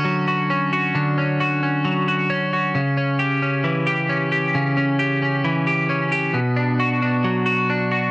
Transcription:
Already playing: D3 C#4 F#4
0.05 F#3
0.28 F#4
0.50 C#4
0.73 F#4
0.95 D3
1.18 C#4
1.40 F#4
1.63 C#4
1.85 F#3
2.08 F#4
2.30 C#4
2.53 F#4
2.75 C#3
2.97 C#4
3.19 G4
3.42 C#4
3.64 E3
3.87 G4
4.09 C#4
4.32 G4
4.55 C#3
4.77 C#4
4.99 G4
5.22 C#4
5.45 E3
5.67 G4
5.89 C#4
6.12 G4
6.34 B2
6.56 D4
6.80 F#4
7.02 D4
7.24 F#3
7.46 F#4
7.70 D4
7.92 F#4

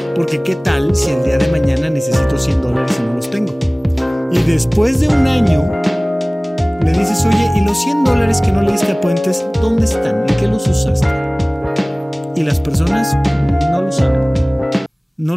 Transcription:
Already playing: C#3 C#4 F4 A#4 C5 C#5 D#5
0.28 closed hi-hat
0.52 closed hi-hat
0.66 G#4, kick, closed hi-hat
0.89 kick
1.01 C#3 C#4 F4 A#4, muted fingered electric bass stroke, closed hi-hat
1.05 C5 C#5
1.12 D#5
1.26 C#2
1.40 snare, closed hi-hat
1.64 kick
1.76 closed hi-hat
2.11 C2 C3 C4 E4 A#4, kick, closed hi-hat
2.16 D5
2.50 kick, closed hi-hat
2.72 C3 C4 E4 A#4, muted fingered electric bass stroke
2.77 D5
2.88 snare, closed hi-hat
3.24 closed hi-hat
3.47 closed hi-hat
3.61 kick, closed hi-hat
3.85 kick
3.97 C3 C4 E4 A#4, closed hi-hat
4.02 C5
4.35 A#1, snare, closed hi-hat
4.72 kick, closed hi-hat
4.95 G1, kick
5.08 F1 F3 C4 D#4 G#4, kick, closed hi-hat
5.12 F5
5.46 D#5, kick, closed hi-hat
5.68 F3 C4 D#4 G#4, muted fingered electric bass stroke
5.73 F5
5.84 snare, closed hi-hat
6.21 closed hi-hat
6.44 closed hi-hat
6.58 F5, kick, closed hi-hat
6.82 F#5, kick
6.93 F3 C4 D#4 G#4, muted fingered electric bass stroke, closed hi-hat
6.98 F5
7.09 G#5
7.19 F1
7.32 snare, closed hi-hat
7.56 kick
7.68 A#5, closed hi-hat
8.04 F#1 F#3 C#4 G#4 A#4 G#5, kick, closed hi-hat
8.09 F5
8.32 F#5
8.43 kick, closed hi-hat
8.57 F5
8.65 F#3 C#4 G#4 A#4, muted fingered electric bass stroke, closed hi-hat
8.70 G#5
8.80 D#5, snare, closed hi-hat
9.05 C#5
9.16 closed hi-hat
9.30 C5
9.40 closed hi-hat
9.54 A#4, kick, closed hi-hat
9.78 C5, kick
9.91 F#3 C#4 G#4 A#4, closed hi-hat
9.95 F#5
10.28 A#1, snare, closed hi-hat
10.65 C2, kick, closed hi-hat
10.88 kick
11.01 C#2 C#3 C#4 D#4 A#4, kick, closed hi-hat
11.05 F5
11.39 kick, closed hi-hat
11.62 C#3 C#4 D#4 A#4, muted fingered electric bass stroke
11.67 D#5
11.76 snare, closed hi-hat
12.13 closed hi-hat
12.36 closed hi-hat
12.50 kick, closed hi-hat
12.74 kick
12.86 C#3 C#4 D#4 A#4, muted fingered electric bass stroke, closed hi-hat
12.91 F5 G#5
13.12 C#2
13.25 F5, snare, closed hi-hat
13.49 F5, kick
13.61 closed hi-hat
13.77 C#5
13.97 C2 C3 C4 D4 A#4, kick, closed hi-hat
14.01 C5 E5
14.35 kick, closed hi-hat
14.58 C3 C4 D4 A#4, muted fingered electric bass stroke
14.63 E5
14.72 snare, closed hi-hat

